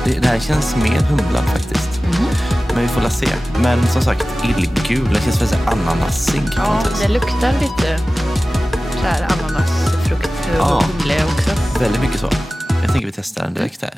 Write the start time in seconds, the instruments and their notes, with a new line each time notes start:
Already playing: 808-style bass E1, ambient pad E3 G#3 D#4 F#4
0.05 kick, closed hi-hat
0.09 closed hi-hat
0.12 closed hi-hat
0.24 808-style bass E1, supersaw synth B3 E4 F#4 G#4 D#5, snare, closed hi-hat
0.34 cross-stick
0.43 closed hi-hat
0.53 808-style bass E1, supersaw synth B3 E4 F#4 G#4 C#5
0.62 closed hi-hat
0.81 808-style bass E2, supersaw synth B3 E4 F#4 G#4 D#5, closed hi-hat
0.84 closed hi-hat
0.87 closed hi-hat
0.99 808-style bass B1, ambient pad D#3 A#3 B3, supersaw synth B3 D#4 F#4 A#4 D#5, kick, closed hi-hat
1.18 808-style bass B1, supersaw synth B3 D#4 F#4 A#4 D#5, cross-stick, closed hi-hat
1.37 closed hi-hat
1.47 808-style bass B1, supersaw synth B3 D#4 F#4 A#4 G#5
1.56 kick, closed hi-hat
1.59 closed hi-hat
1.63 closed hi-hat
1.75 808-style bass B1, supersaw synth B3 D#4 F#4 A#4 D#5, snare, closed hi-hat
1.94 closed hi-hat
2.04 808-style bass B1, supersaw synth B3 D#4 F#4 A#4 C#5, kick
2.13 snare, closed hi-hat
2.32 808-style bass E1, ambient pad E3 G#3 D#4, supersaw synth B3 E4 F#4 G#4 D#5, kick, closed hi-hat
2.35 closed hi-hat
2.38 closed hi-hat
2.51 808-style bass E1, supersaw synth B3 E4 F#4 G#4 D#5, kick, closed hi-hat
2.69 808-style bass E1, supersaw synth B3 E4 F#4 G#4 D#5, cross-stick, closed hi-hat
2.88 closed hi-hat
2.98 808-style bass E1, supersaw synth B3 E4 F#4 G#4 F#5
3.07 kick, closed hi-hat
3.10 closed hi-hat
3.14 closed hi-hat
3.26 808-style bass E1, supersaw synth B3 E4 F#4 G#4 D#5, snare, closed hi-hat
3.36 cross-stick
3.45 closed hi-hat
3.54 808-style bass E2, supersaw synth B3 E4 F#4 G#4 C#5
3.64 closed hi-hat
3.83 808-style bass E2, supersaw synth B3 E4 F#4 G#4 D#5, closed hi-hat
3.86 closed hi-hat
3.89 closed hi-hat
4.01 808-style bass D1, ambient pad D3 A3 C#4 F#4, supersaw synth C#4 D4 F#4 A4 D5, kick, closed hi-hat
4.20 808-style bass D1, supersaw synth C#4 D4 F#4 A4 D5, cross-stick, closed hi-hat
4.39 closed hi-hat
4.49 808-style bass D1, supersaw synth C#4 D4 F#4 A4 F#5
4.58 kick, closed hi-hat
4.61 closed hi-hat
4.64 closed hi-hat
4.77 808-style bass D1, supersaw synth C#4 D4 F#4 A4 D5, snare, closed hi-hat
4.96 closed hi-hat
5.05 808-style bass D2, supersaw synth C#4 D4 F#4 A4 C#5, kick
5.15 snare, closed hi-hat
5.34 808-style bass D2, supersaw synth C#4 D4 F#4 D5, kick, closed hi-hat
5.37 closed hi-hat
5.40 closed hi-hat
5.52 808-style bass E1, ambient pad E3 G#3 D#4 F#4, supersaw synth B3 E4 F#4 G#4 D#5, kick, closed hi-hat
5.71 808-style bass E1, supersaw synth B3 E4 F#4 G#4 D#5, cross-stick, closed hi-hat
5.90 closed hi-hat
6.00 808-style bass E1, supersaw synth B3 E4 F#4 G#4 F#5
6.09 kick, closed hi-hat
6.12 closed hi-hat
6.15 closed hi-hat
6.28 808-style bass E1, supersaw synth B3 E4 F#4 G#4 D#5, snare, closed hi-hat
6.38 cross-stick
6.47 synth bell F#6, closed hi-hat
6.56 808-style bass E1, supersaw synth B3 E4 F#4 G#4 C#5, synth bell F#6
6.66 closed hi-hat
6.84 808-style bass E1, supersaw synth B3 E4 F#4 G#4 D#5, synth bell E6, closed hi-hat, open hi-hat
6.91 synth bell C#6, closed hi-hat
7.03 808-style bass B1, ambient pad D#3 A#3 B3, supersaw synth B3 D#4 F#4 A#4 D#5, kick, closed hi-hat
7.22 808-style bass B1, supersaw synth B3 D#4 F#4 A#4 D#5, synth bell B5, cross-stick, closed hi-hat
7.32 synth bell B5
7.41 closed hi-hat
7.51 808-style bass B1, supersaw synth B3 D#4 F#4 A#4 G#5
7.60 synth bell B5, kick, closed hi-hat
7.63 closed hi-hat
7.66 synth bell B5, closed hi-hat
7.79 808-style bass B1, supersaw synth B3 D#4 F#4 A#4 D#5, snare, closed hi-hat
7.98 closed hi-hat
8.07 808-style bass B1, supersaw synth B3 D#4 F#4 A#4 C#5, kick
8.17 snare, closed hi-hat
8.35 808-style bass E1, ambient pad E3 G#3 D#4 F#4, supersaw synth B3 E4 F#4 G#4 D#5, kick, closed hi-hat, open hi-hat
8.42 closed hi-hat
8.54 808-style bass E1, supersaw synth B3 E4 F#4 G#4 D#5, kick, closed hi-hat
8.73 808-style bass E1, supersaw synth B3 E4 F#4 G#4 D#5, cross-stick, closed hi-hat
8.92 closed hi-hat
9.02 808-style bass E1, supersaw synth B3 E4 F#4 G#4 F#5
9.11 kick, closed hi-hat
9.14 closed hi-hat
9.17 closed hi-hat
9.30 808-style bass E1, supersaw synth B3 E4 F#4 G#4 D#5, snare, closed hi-hat
9.39 cross-stick
9.49 synth bell F#6, closed hi-hat
9.58 808-style bass E2, supersaw synth B3 E4 F#4 G#4 C#5, synth bell F#6
9.68 closed hi-hat
9.86 808-style bass E2, supersaw synth B3 E4 F#4 G#4 D#5, synth bell E6, closed hi-hat, open hi-hat
9.93 closed hi-hat
10.05 808-style bass D1, ambient pad D3 A3 C#4, supersaw synth C#4 D4 F#4 A4 D5, kick, closed hi-hat
10.24 808-style bass D1, supersaw synth C#4 D4 F#4 A4 D5, cross-stick, closed hi-hat
10.43 closed hi-hat
10.53 808-style bass D1, supersaw synth C#4 D4 F#4 A4 F#5
10.62 kick, closed hi-hat
10.65 closed hi-hat
10.68 synth bell C#6, closed hi-hat
10.81 808-style bass D1, supersaw synth C#4 D4 F#4 A4 D5, snare, closed hi-hat
11.00 synth bell B5, snare, closed hi-hat
11.09 808-style bass D2, supersaw synth C#4 D4 F#4 A4 C#5, synth bell B5, kick, snare
11.19 snare, closed hi-hat
11.28 synth bell B5, snare
11.37 808-style bass D2, supersaw synth C#4 D4 F#4 A4 D5, synth bell B5, kick, closed hi-hat, open hi-hat
11.44 snare, closed hi-hat
11.56 808-style bass E1, supersaw synth B3 E4 F#4 G#4 D#5, kick, closed hi-hat, crash, ride
11.75 808-style bass E1, supersaw synth B3 E4 F#4 G#4 D#5, cross-stick, closed hi-hat
11.85 closed hi-hat
11.94 closed hi-hat
12.04 808-style bass E1, supersaw synth B3 E4 F#4 G#4 F#5
12.13 open hi-hat
12.18 closed hi-hat
12.32 808-style bass E1, supersaw synth B3 E4 F#4 G#4 D#5, snare, closed hi-hat
12.51 synth bell F#6, closed hi-hat
12.60 synth bell F#6, closed hi-hat
12.69 808-style bass E2, supersaw synth B3 E4 F#4 G#4 E5, closed hi-hat
12.88 808-style bass E2, supersaw synth B3 E4 F#4 G#4 D#5, synth bell E6, closed hi-hat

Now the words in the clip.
Det, det här känns mer humlad faktiskt. Men vi får la se. Men som sagt, illgul. Den känns väldigt ananasig på Ja, något vis. det luktar lite så här ananasfrukt och Ja. humle också. Väldigt mycket så. Jag tänker vi testar den direkt här.